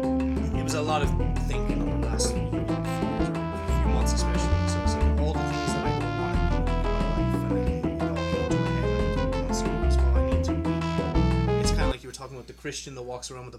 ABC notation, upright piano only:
X:1
M:4/4
L:1/8
Q:1/4=181
K:Ephr
V:1 name="Upright piano"
[C,C]2 [A,A] [C,C]2 [F,F]2 [B,B]- | [B,B] [^G,^G]2 [Dd]2 [B,B]2 [Ee] | [E,E]2 [A,A] [E,E]2 [G,G]2 [A,A]- | [A,A] [F,F]2 [Dd]2 [A,A]2 [Dd] |
[D,D]2 [A,A] [D,D]2 [F,F]2 [B,B]- | [B,B] [^G,^G]2 [Ee]2 [B,B]2 [Ee] | [E,E]2 [B,B] [E,E]2 [^G,^G]2 [Cc]- | [Cc] [A,A]2 [Fe]2 [Cc]2 [Ee] |
[E,E]2 [B,B] [E,E]2 [^G,^G]2 [Cc] |]